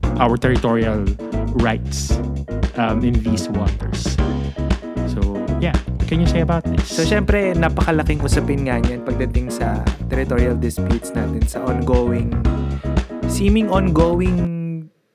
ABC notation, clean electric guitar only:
X:1
M:4/4
L:1/16
Q:1/4=116
K:C#dor
V:1 name="Clean electric guitar"
[A,DFc]2 z [A,DFc] z [A,DFc] [A,E=A=d] z2 [^A,E=Ad] [^A,E=Ae] z4 z | [B,^EAd]2 z [B,EAd] z [B,EAd] [B,=EGc] z2 [B,EGc] [B,EGd] z4 z | [B,EGd]2 z [B,EGd] z [B,EGd] [B,EGd] z2 [B,EGd] [B,EGe] z4 z | [B,EGd] z2 [B,EGd] z [B,EGd] [B,EGd] z2 [B,EGd] [B,EGe] z4 z |
[A,^EG=d]2 z [A,EGd] z [A,EGd] [A,EGd] z2 [A,EGd] [A,EG^e] z4 z | [CFAd] z2 [CFAd] z [CFAd] [CFAd] z2 [CFAd] [CFAf] z2 [CFAd] z2 | [B,EGd] z2 [B,EGd] z [B,EGd] [B,EGd] z2 [B,EGd] [B,EGe] z [B,EGd] z2 [B,EGd] |]